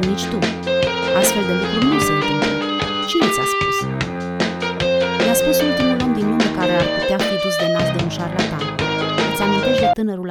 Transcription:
<<
  \new Staff \with { instrumentName = "Lead electric guitar" } { \time 5/4 \key c \minor \tempo 4 = 151 r4. c''8 bes'8 c''8 bes'4 aes'8. g'16~ | g'8 bes'4 aes'8 aes'4 g'4. r8 | r4. bes'8 c''8 bes'8 c''4 d''8. r16 | r4. c''8 d''8 c''8 d''4 ees''8. r16 |
r4. aes'8 bes'8 aes'8 bes'8 bes'8 c''8 f''8 | }
  \new Staff \with { instrumentName = "Fingered electric bass" } { \clef bass \time 5/4 \key c \minor f,2 f,4. f,4 d,8 | g,8 g,4. g,8 r2 c,8 | f,2 f,4. f,4 f,8 | ees,8 ees,4. ees,8 r2 c,8 |
aes,,2 aes,,4. aes,,4 aes,,8 | }
  \new DrumStaff \with { instrumentName = "Drums" } \drummode { \time 5/4 <hh bd>8 <hh sn>8 <hh sn>8 hh8 <hh bd>8 <hh sn>8 <hh sn>8 hh8 hh8 <hh bd>8 | <hh bd>8 hh8 <hh sn>8 hh8 <hh bd>8 hh8 <hh sn>8 <hh sn>8 <hh bd>8 hh8 | <hh bd>8 hh8 <hh sn>8 hh8 <hh bd>8 hh8 <hh sn>8 hh8 hh8 <hh bd>8 | <hh bd>8 hh8 <hh sn>8 hh8 <hh bd sn>8 hh8 <hh sn>8 hh8 hh8 <hh bd sn>8 |
<hh bd>8 hh8 <hh sn>8 hh8 <hh bd>8 hh8 <hh sn>8 hh8 hh8 <hh bd>8 | }
>>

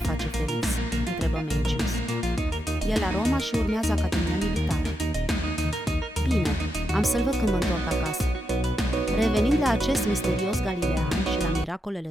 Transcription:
<<
  \new Staff \with { instrumentName = "FM electric piano" } { \time 4/4 \key ees \dorian \tempo 4 = 103 r1 | r1 | r1 | <dis' fis' b' cis''>8. <dis' fis' b' cis''>8. <dis' fis' b' cis''>16 r8. <dis' fis' b' cis''>16 r8 <dis' fis' b' cis''>8. |
<dis' fis' b' cis''>8. <dis' fis' b' cis''>8. <dis' fis' b' cis''>16 r8. <dis' fis' b' cis''>16 r8 <dis' fis' b' cis''>8. | }
  \new Staff \with { instrumentName = "Clean electric guitar" } { \time 4/4 \key ees \dorian bes16 f'16 bes16 bes'16 bes16 bes16 bes16 f'16 bes16 f'16 bes16 bes'16 bes16 bes16 bes16 f'16 | ees'16 bes'16 ees'16 ees''16 ees'16 ees'16 ees'16 bes'16 ees'16 bes'16 ees'16 ees''16 ees'16 ees'16 ees'16 bes'16 | ees'16 bes'16 ees'16 ees''16 ees'16 ees'16 ees'16 bes'16 ees'16 bes'16 bes'16 ees'16 ees'16 ees'16 ees'16 ges'16 | b16 fis'16 b16 b'16 b16 b16 b16 fis'16 b16 fis'16 b16 b'16 b16 b16 b16 fis'16 |
b16 fis'16 b16 b'16 b16 b16 b16 fis'16 b16 fis'16 b16 b'16 b16 b16 b16 fis'16 | }
  \new Staff \with { instrumentName = "Detuned saw bass" } { \clef bass \time 4/4 \key ees \dorian bes,,8 bes,,16 bes,16 bes,,8 bes,,16 r16 bes,,16 r16 bes,,8 bes,,8 bes,16 bes,,16 | ees,8 ees,16 ees,,16 ees,8 ees,16 r16 ees,16 r16 ees,8 ees,8 ees,,16 ees,16 | ees,8 ees,16 ees,,16 ees,8 ees,16 r16 ees,16 r16 ees,8 ees,8 ees,,16 ees,16 | b,,8 b,,16 fis,,16 b,,8 b,,16 r16 b,,16 r16 b,,8 b,,8 fis,,16 b,,16 |
b,,8 b,,16 fis,,16 b,,8 b,,16 r16 b,,16 r16 b,,8 b,,8 fis,,16 b,,16 | }
  \new DrumStaff \with { instrumentName = "Drums" } \drummode { \time 4/4 <hh bd>16 <hh sn>16 hh16 hh16 <hh bd sn>8 <hh toml>16 hh16 <hh bd>8 <hh toml>16 <hh toml>16 <hh bd sn>16 hh16 hh16 hh16 | <hh bd>16 hh16 hh16 hh16 <hh bd sn>8 hh16 hh16 <hh bd>8 hh16 hh16 <hh bd sn>16 hh16 hh16 hh16 | <hh bd>16 <hh sn>16 hh16 hh16 <hh bd sn>8 <hh toml>16 hh16 <hh bd>8 <hh toml>16 <hh toml>16 <hh bd sn>16 hh16 hh16 hh16 | <hh bd>16 hh16 hh16 hh16 <hh bd sn>8 hh16 hh16 <hh bd>8 hh16 hh16 <hh bd sn>16 hh16 hh16 hh16 |
<hh bd>16 <hh sn>16 hh16 hh16 <hh bd sn>8 <hh toml>16 hh16 <hh bd>8 <hh toml>16 <hh toml>16 <hh bd sn>16 hh16 hh16 hh16 | }
>>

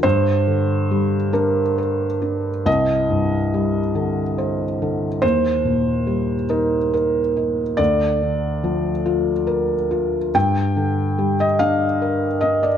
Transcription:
<<
  \new Staff \with { instrumentName = "Felt piano" } { \time 6/8 \key g \minor \tempo 4. = 47 c''4. bes'4. | ees''2. | c''4. bes'4. | d''2. |
g''4~ g''16 ees''16 f''4 ees''16 d''16 | }
  \new Staff \with { instrumentName = "Felt piano" } { \clef bass \time 6/8 \key g \minor g,8 d8 g8 d'8 bes'8 d'8 | c,8 g,8 g8 d8 c''8 d8 | ees,8 bes,8 g8 ees'8 bes'8 ees'8 | d,8 d8 f8 f'8 bes'8 f'8 |
g,8 d8 g8 d'8 bes'8 d'8 | }
>>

